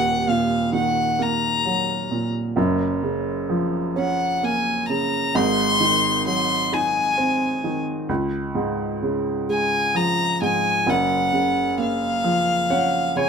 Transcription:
0.00 2.54 D#1 medium
0.00 2.54 D#2 medium
0.00 0.31 F#5 loud
0.28 2.08 A#2 soft
0.28 0.74 F5 medium
0.73 2.53 D#3 soft
0.73 1.23 F#5 medium
1.19 2.54 A#3 medium
1.19 2.24 A#5 medium
1.65 2.55 F#3 soft
2.11 2.56 A#2 soft
2.56 5.29 F#1 medium
2.56 5.30 F#2 medium
3.03 4.84 C#3 medium
3.50 5.30 F3 medium
3.96 5.30 C#4 medium
3.96 4.46 F#5 medium
4.43 5.32 A#3 medium
4.43 4.88 G#5 medium
4.89 5.33 C#3 medium
4.89 5.37 A#5 medium
5.35 8.06 G#1 medium
5.35 8.06 G#2 medium
5.35 6.27 C6 loud
5.81 7.60 D#3 medium
6.26 8.06 F#3 medium
6.26 6.75 C6 medium
6.73 8.06 D#4 medium
6.73 7.76 G#5 medium
7.18 8.07 C4 medium
7.64 8.09 D#3 medium
8.09 10.82 C#2 medium
8.55 10.36 G#2 medium
9.03 10.82 C#3 soft
9.49 10.82 G#3 medium
9.49 9.98 G#5 medium
9.95 10.84 F3 medium
9.95 10.41 A#5 loud
10.41 10.85 G#2 medium
10.41 10.91 G#5 medium
10.86 13.29 F#1 medium
10.86 13.29 F#2 medium
10.86 11.80 F#5 medium
11.33 13.13 C#3 medium
11.78 13.29 A#3 medium
11.78 13.14 F5 medium
12.24 13.29 F3 medium
12.70 13.29 C#4 medium
12.70 13.14 F#5 medium
13.16 13.29 C#3 medium
13.16 13.29 C#5 medium
13.16 13.29 G#5 loud

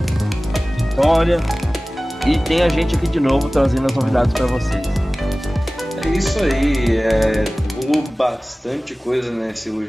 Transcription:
0.00 4.80 F#3 medium
0.00 4.80 C4 medium
0.00 0.99 D#4 medium
0.00 1.01 F#4 loud
0.00 0.28 C5 medium
0.00 kick medium
0.04 finger snap medium
0.04 kick medium
0.04 closed hi-hat medium
0.08 kick medium
0.12 kick medium
0.16 0.33 G#2 loud
0.16 kick medium
0.16 closed hi-hat medium
0.32 0.39 G#1 loud
0.32 finger snap medium
0.44 0.72 G#1 loud
0.44 closed hi-hat soft
0.54 1.04 D#5 medium
0.54 finger snap medium
0.54 kick loud
0.54 snare loud
0.54 closed hi-hat medium
0.79 0.94 G#1 medium
0.79 closed hi-hat medium
0.91 closed hi-hat soft
1.02 1.32 A1 loud
1.02 4.80 E4 medium
1.02 4.80 A4 medium
1.02 1.52 E5 loud
1.02 kick loud
1.02 closed hi-hat medium
1.15 closed hi-hat medium
1.39 1.54 A1 loud
1.39 finger snap soft
1.42 finger snap soft
1.45 finger snap soft
1.48 1.99 G#5 loud
1.48 finger snap soft
1.51 finger snap soft
1.51 closed hi-hat medium
1.54 finger snap soft
1.57 finger snap soft
1.60 1.70 A1 medium
1.60 finger snap soft
1.60 kick loud
1.60 closed hi-hat medium
1.75 snare loud
1.87 closed hi-hat soft
1.97 2.19 F#5 loud
2.10 closed hi-hat soft
2.21 2.51 A1 medium
2.21 2.66 F#5 loud
2.21 finger snap medium
2.34 kick loud
2.34 closed hi-hat soft
2.46 snare loud
2.46 closed hi-hat medium
2.58 3.10 A1 medium
2.58 finger snap medium
2.58 closed hi-hat medium
2.69 3.37 E5 medium
2.69 finger snap medium
2.82 closed hi-hat soft
2.94 kick loud
2.94 closed hi-hat medium
3.06 closed hi-hat soft
3.29 3.44 A1 medium
3.29 finger snap medium
3.41 closed hi-hat medium
3.53 3.61 A1 medium
3.53 closed hi-hat medium
3.65 kick loud
3.77 closed hi-hat soft
3.89 finger snap medium
3.89 closed hi-hat medium
4.01 4.14 A2 loud
4.01 closed hi-hat soft
4.13 4.20 A1 loud
4.25 4.53 A1 loud
4.25 kick loud
4.35 4.69 D#5 loud
4.35 finger snap medium
4.35 snare loud
4.35 closed hi-hat medium
4.48 closed hi-hat medium
4.60 4.75 A1 medium
4.71 5.16 E5 loud
4.71 closed hi-hat soft
4.84 5.13 G1 loud
4.84 8.10 E3 medium
4.84 8.10 B3 medium
4.84 8.10 D4 medium
4.84 8.10 G4 medium
4.84 closed hi-hat medium
4.96 kick loud
4.96 closed hi-hat medium
5.14 finger snap medium
5.18 5.35 G1 loud
5.18 5.81 D5 loud
5.32 closed hi-hat medium
5.44 5.51 G1 medium
5.44 closed hi-hat medium
5.56 kick loud
5.67 snare loud
5.67 closed hi-hat soft
5.78 6.01 B4 loud
5.78 closed hi-hat medium
5.91 closed hi-hat medium
6.02 6.32 G1 medium
6.02 6.25 G4 medium
6.02 finger snap medium
6.15 closed hi-hat soft
6.26 6.51 D5 loud
6.26 kick loud
6.26 snare loud
6.26 closed hi-hat medium
6.39 6.91 G1 medium
6.39 finger snap medium
6.39 closed hi-hat medium
6.49 8.10 E5 loud
6.49 finger snap medium
6.63 closed hi-hat soft
6.75 closed hi-hat medium
6.87 kick loud
6.87 closed hi-hat medium
7.10 7.25 G1 loud
7.10 finger snap medium
7.10 closed hi-hat soft
7.22 closed hi-hat medium
7.34 7.42 G1 medium
7.34 closed hi-hat medium
7.46 snare loud
7.58 kick loud
7.58 closed hi-hat soft
7.70 finger snap medium
7.70 closed hi-hat medium
7.82 closed hi-hat medium
7.94 finger snap medium
8.06 closed hi-hat soft

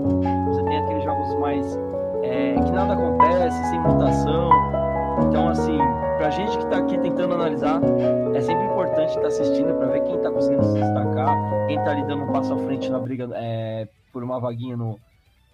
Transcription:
0.04 2.53 F#2 soft
0.04 0.38 C#5 soft
0.25 0.59 G#5 soft
0.46 0.80 A4 soft
0.67 1.01 A5 medium
0.87 1.22 C#5 soft
1.08 1.43 G#5 soft
1.30 1.64 A4 soft
1.51 1.85 C#4 soft
1.51 1.85 C#5 soft
1.72 1.93 B4 soft
1.93 2.27 C#5 soft
2.14 2.48 A4 soft
2.34 2.56 C#4 soft
2.34 2.56 C#5 soft
2.56 3.81 E2 soft
2.56 2.90 F#5 soft
2.78 3.12 G#5 soft
2.98 3.33 B4 soft
3.20 3.54 B5 medium
3.41 3.76 F#5 soft
3.63 3.86 G#5 soft
3.85 5.12 C#2 medium
3.85 4.21 E5 soft
4.07 4.43 G#5 soft
4.30 4.65 B4 soft
4.51 4.86 B5 medium
4.74 5.08 E5 soft
4.96 5.17 G#5 soft
5.17 7.79 D#2 medium
5.17 5.51 C#5 soft
5.37 5.71 F#5 soft
5.58 5.93 A#4 soft
5.80 6.15 A#5 medium
6.03 6.38 C#5 soft
6.24 6.61 F#5 soft
6.47 6.84 A#4 medium
6.71 7.07 C#4 soft
6.71 7.07 C#5 soft
6.94 7.16 C5 soft
7.16 7.52 C#5 soft
7.39 7.74 A#4 soft
7.62 7.83 C#4 soft
7.62 7.81 C#5 soft
7.82 10.54 B2 soft
7.82 8.17 C#5 soft
8.04 8.38 D#5 soft
8.26 8.61 A4 soft
8.48 8.84 A5 medium
8.70 9.07 C#5 soft
8.93 9.31 D#5 soft
9.17 9.55 A4 soft
9.40 9.78 C#4 soft
9.40 9.78 C#5 soft
9.64 9.88 B4 soft
9.89 10.26 C#5 soft
10.13 10.49 A4 soft
10.36 10.58 C#4 soft
10.36 10.58 C#5 soft
10.59 13.05 G#2 soft
10.59 10.95 C5 soft
10.82 11.18 F#5 soft
11.05 11.42 A#4 soft
11.27 11.67 A#5 medium
11.52 11.92 C5 soft
11.76 12.18 F#5 soft
12.02 12.44 A#4 soft
12.28 12.71 C4 soft
12.28 12.71 C5 soft
12.55 12.82 A#4 soft
12.82 13.05 C5 soft

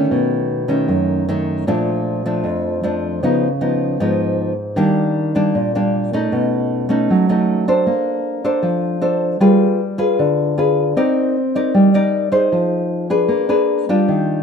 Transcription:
0.00 0.66 D#3 medium
0.00 0.66 A3 soft
0.00 0.66 C#4 medium
0.11 0.87 B2 medium
0.68 1.24 D#3 soft
0.68 1.25 A3 soft
0.68 1.24 C#4 medium
0.88 1.64 F#2 medium
1.29 1.64 D#3 medium
1.29 1.64 A3 soft
1.29 1.64 C#4 medium
1.67 2.43 A#2 medium
1.67 2.22 F3 medium
1.67 2.22 A3 medium
1.67 2.22 D4 medium
2.26 2.80 F3 medium
2.26 2.81 A3 soft
2.26 2.80 D4 medium
2.44 3.20 F2 medium
2.83 3.20 F3 medium
2.83 3.20 A3 soft
2.83 3.21 D4 medium
3.23 3.98 C#3 medium
3.23 3.47 F3 soft
3.23 3.48 B3 medium
3.23 3.48 D#4 medium
3.61 3.96 F3 soft
3.61 3.96 B3 soft
3.61 3.96 D#4 soft
4.00 4.75 G#2 medium
4.00 4.52 F3 medium
4.00 4.52 B3 soft
4.00 4.52 D#4 medium
4.76 5.52 D#3 medium
4.76 5.32 G3 soft
4.76 5.32 A#3 medium
4.76 5.32 D4 medium
5.35 5.71 G3 soft
5.35 5.71 A#3 medium
5.35 5.71 D4 medium
5.55 6.30 A#2 medium
5.75 6.10 G3 soft
5.75 6.10 A#3 medium
5.75 6.10 D4 medium
6.13 6.87 A3 medium
6.13 6.88 C#4 medium
6.13 6.88 D#4 medium
6.32 7.08 B2 medium
6.89 7.25 A3 medium
6.89 7.26 C#4 soft
6.89 7.26 D#4 medium
7.10 7.85 F#3 medium
7.29 7.65 A3 soft
7.29 7.65 C#4 soft
7.29 7.65 D#4 medium
7.68 8.42 D4 medium
7.68 8.42 A4 medium
7.68 8.42 C5 medium
7.87 8.62 A#3 medium
8.44 9.00 D4 medium
8.44 9.00 A4 medium
8.44 9.00 C5 medium
8.63 9.39 F3 medium
9.02 9.38 D4 soft
9.02 9.38 A4 medium
9.02 9.38 C5 soft
9.40 10.17 G3 medium
9.40 9.80 F4 medium
9.40 9.80 G#4 medium
9.40 9.80 B4 medium
9.98 10.54 F4 medium
9.98 10.54 G#4 medium
9.98 10.55 B4 medium
10.19 10.95 D3 medium
10.58 10.94 F4 soft
10.58 10.94 G#4 soft
10.58 10.94 B4 soft
10.97 11.73 C4 medium
10.97 11.36 D#4 medium
10.97 11.36 A#4 medium
10.97 11.36 D5 medium
11.55 11.91 D#4 soft
11.55 11.91 A#4 medium
11.55 11.91 D5 medium
11.74 12.50 G3 medium
11.94 12.30 D#4 medium
11.94 12.30 A#4 medium
11.94 12.30 D5 medium
12.32 13.07 D#4 medium
12.32 13.07 G#4 medium
12.32 13.07 C5 medium
12.52 13.28 F3 medium
13.10 13.46 D4 soft
13.10 13.46 G#4 medium
13.10 13.46 B4 medium
13.28 13.89 A#3 medium
13.49 13.85 D4 medium
13.49 13.85 G#4 medium
13.49 13.85 B4 medium
13.89 14.43 G3 medium
13.89 14.43 D4 medium
13.89 14.43 F4 medium
14.08 14.43 D#3 medium

